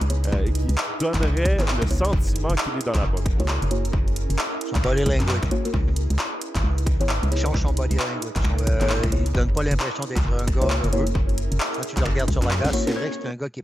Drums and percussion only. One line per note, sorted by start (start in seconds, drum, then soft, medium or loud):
0.01 closed hi-hat medium
0.10 closed hi-hat loud
0.24 closed hi-hat medium
0.32 finger snap soft
0.32 kick loud
0.47 closed hi-hat soft
0.55 closed hi-hat loud
0.69 closed hi-hat medium
0.78 clap loud
1.00 closed hi-hat loud
1.14 kick medium
1.14 clap medium
1.14 closed hi-hat medium
1.23 finger snap medium
1.37 closed hi-hat soft
1.45 kick loud
1.45 closed hi-hat loud
1.60 clap medium
1.60 closed hi-hat medium
1.68 clap loud
1.82 finger snap medium
1.82 kick loud
1.82 closed hi-hat soft
1.91 closed hi-hat loud
2.05 closed hi-hat medium
2.13 finger snap soft
2.13 kick loud
2.36 closed hi-hat loud
2.50 closed hi-hat medium
2.58 clap loud
2.81 closed hi-hat loud
2.95 kick medium
2.95 clap medium
2.95 closed hi-hat medium
3.17 closed hi-hat soft
3.26 finger snap soft
3.26 kick loud
3.26 closed hi-hat medium
3.40 closed hi-hat medium
3.48 clap loud
3.62 closed hi-hat soft
3.71 closed hi-hat loud
3.85 closed hi-hat medium
3.93 finger snap soft
3.93 kick loud
4.08 closed hi-hat soft
4.16 closed hi-hat loud
4.30 closed hi-hat medium
4.39 clap loud
4.61 closed hi-hat medium
4.75 kick medium
4.75 clap medium
4.75 closed hi-hat medium
4.84 finger snap medium
4.98 closed hi-hat soft
5.06 kick loud
5.06 closed hi-hat loud
5.20 clap medium
5.20 closed hi-hat medium
5.29 clap loud
5.43 finger snap medium
5.43 kick loud
5.43 closed hi-hat soft
5.51 closed hi-hat loud
5.65 closed hi-hat medium
5.74 finger snap soft
5.74 kick loud
5.96 closed hi-hat loud
6.10 closed hi-hat medium
6.19 clap loud
6.41 closed hi-hat loud
6.55 kick medium
6.55 clap medium
6.55 closed hi-hat medium
6.78 closed hi-hat soft
6.87 finger snap soft
6.87 kick loud
6.87 closed hi-hat loud
7.01 closed hi-hat medium
7.09 clap loud
7.23 closed hi-hat soft
7.32 closed hi-hat loud
7.46 closed hi-hat medium
7.54 finger snap soft
7.54 kick loud
7.68 closed hi-hat soft
7.77 closed hi-hat loud
7.91 closed hi-hat medium
8.00 clap loud
8.22 closed hi-hat loud
8.36 kick medium
8.36 clap medium
8.36 closed hi-hat medium
8.45 finger snap medium
8.58 closed hi-hat medium
8.67 kick loud
8.67 closed hi-hat loud
8.81 clap medium
8.81 closed hi-hat medium
8.90 clap loud
9.04 finger snap medium
9.04 kick loud
9.04 closed hi-hat medium
9.12 closed hi-hat loud
9.26 closed hi-hat medium
9.35 finger snap soft
9.35 kick loud
9.57 closed hi-hat loud
9.71 closed hi-hat medium
9.80 clap loud
10.02 closed hi-hat loud
10.16 kick medium
10.16 clap medium
10.16 closed hi-hat medium
10.39 closed hi-hat medium
10.47 finger snap soft
10.47 kick loud
10.47 closed hi-hat loud
10.62 closed hi-hat medium
10.70 clap loud
10.84 closed hi-hat medium
10.93 closed hi-hat loud
11.07 closed hi-hat medium
11.15 finger snap soft
11.15 kick loud
11.29 closed hi-hat soft
11.38 closed hi-hat loud
11.52 closed hi-hat medium
11.60 clap loud
11.74 closed hi-hat soft
11.83 closed hi-hat loud
11.97 kick medium
11.97 clap medium
11.97 closed hi-hat medium
12.06 finger snap medium
12.20 closed hi-hat medium
12.28 kick loud
12.28 closed hi-hat loud
12.42 clap medium
12.42 closed hi-hat medium
12.51 clap loud
12.64 kick loud
12.64 snare medium
12.64 closed hi-hat medium
12.73 closed hi-hat loud
12.87 snare loud
12.87 closed hi-hat medium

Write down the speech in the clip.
euh, qui donnerait le sentiment qu'il est dans la bonne voie? Son body language. Il faut qu'il change son body language. Euh, il ne donne pas l'impression d'être un gars heureux quand tu le regardes sur la glace, c'est vrai que c'est un gars qui n'est